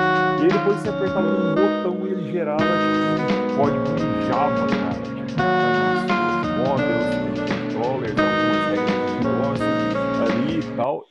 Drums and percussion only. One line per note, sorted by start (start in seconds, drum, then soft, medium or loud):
0.02 closed hi-hat soft
0.02 shaker soft
0.15 closed hi-hat medium
0.15 shaker soft
0.38 closed hi-hat soft
0.38 shaker soft
0.49 snare loud
0.49 closed hi-hat medium
0.49 shaker medium
0.70 closed hi-hat soft
0.70 shaker soft
0.85 kick medium
0.85 closed hi-hat medium
0.85 shaker soft
1.06 kick medium
1.06 closed hi-hat soft
1.06 shaker soft
2.59 kick loud
2.59 closed hi-hat loud
2.59 shaker medium
2.80 closed hi-hat soft
2.80 shaker soft
2.94 closed hi-hat medium
2.94 shaker soft
3.17 closed hi-hat soft
3.17 shaker soft
3.28 snare loud
3.28 closed hi-hat medium
3.28 shaker medium
3.49 closed hi-hat medium
3.49 shaker soft
3.64 kick medium
3.64 closed hi-hat medium
3.64 shaker soft
3.86 closed hi-hat soft
3.86 shaker soft
3.97 kick medium
3.97 closed hi-hat medium
3.97 shaker medium
4.21 closed hi-hat medium
4.21 shaker medium
4.32 closed hi-hat medium
4.56 closed hi-hat soft
4.56 shaker medium
4.68 snare loud
4.68 closed hi-hat medium
4.68 shaker medium
4.91 kick medium
4.91 closed hi-hat soft
4.91 shaker soft
5.05 closed hi-hat medium
5.05 shaker soft
5.28 closed hi-hat soft
5.28 shaker medium
5.38 kick loud
5.38 closed hi-hat loud
5.38 shaker medium
5.60 closed hi-hat soft
5.60 shaker soft
5.74 closed hi-hat medium
5.74 shaker soft
5.96 closed hi-hat soft
5.96 shaker soft
6.08 snare loud
6.08 closed hi-hat loud
6.08 shaker medium
6.29 closed hi-hat soft
6.29 shaker medium
6.43 kick medium
6.43 closed hi-hat medium
6.43 shaker medium
6.65 kick medium
6.65 closed hi-hat soft
6.65 shaker soft
6.77 closed hi-hat medium
6.77 shaker medium
7.01 closed hi-hat soft
7.01 shaker soft
7.12 closed hi-hat medium
7.36 closed hi-hat medium
7.36 shaker soft
7.47 snare loud
7.47 closed hi-hat loud
7.47 shaker medium
7.70 closed hi-hat soft
7.70 shaker soft
7.83 closed hi-hat medium
7.83 shaker soft
8.05 kick medium
8.05 closed hi-hat medium
8.05 shaker medium
8.17 kick loud
8.17 closed hi-hat loud
8.17 shaker medium
8.39 closed hi-hat medium
8.39 shaker soft
8.53 closed hi-hat medium
8.53 shaker medium
8.75 closed hi-hat soft
8.75 shaker soft
8.87 snare loud
8.87 closed hi-hat medium
8.87 shaker medium
9.07 closed hi-hat medium
9.07 shaker soft
9.22 kick medium
9.22 closed hi-hat medium
9.22 shaker medium
9.44 closed hi-hat soft
9.44 shaker soft
9.55 kick medium
9.55 closed hi-hat medium
9.55 shaker medium
9.79 closed hi-hat soft
9.79 shaker soft
9.90 closed hi-hat medium
10.14 closed hi-hat medium
10.14 shaker medium
10.26 snare loud
10.26 closed hi-hat medium
10.26 shaker medium
10.48 kick medium
10.48 closed hi-hat soft
10.48 shaker soft
10.61 closed hi-hat medium
10.61 shaker soft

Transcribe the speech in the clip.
e aí depois você apertava um botão e ele gerava tipo um código em Java, cara, tipo com as suas models, com controllers, algumas regras de negócio ali e tal.